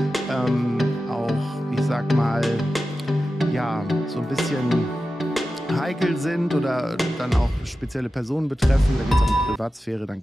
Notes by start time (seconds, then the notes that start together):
Already playing: D3 G3 B3 G4
0.00 B3 G4
0.15 snare
0.47 D3 B3 G4
0.79 D3 B3 G4
1.28 D3 B3 G4
1.77 D3 B3 G4
2.10 D3 B3 G4
2.43 snare
2.59 D3 B3 G4
2.75 snare
3.08 D3 B3 G4
3.40 E3 A3 D4 F#4
3.89 E3 D4 F#4
4.38 E3 D4 F#4, snare
4.71 E3 D4 F#4
5.20 E3 D4 F#4
5.36 snare
5.69 E3 D4 F#4
6.01 E3 D4 F#4
6.50 E3 D4 F#4
6.99 E3 D4 F#4, snare
7.32 kick, snare
8.62 G1 D3 G3 B3 G4, kick, closed hi-hat, downlifter
9.11 G1 D3 B3 G4 B5, kick
9.28 closed hi-hat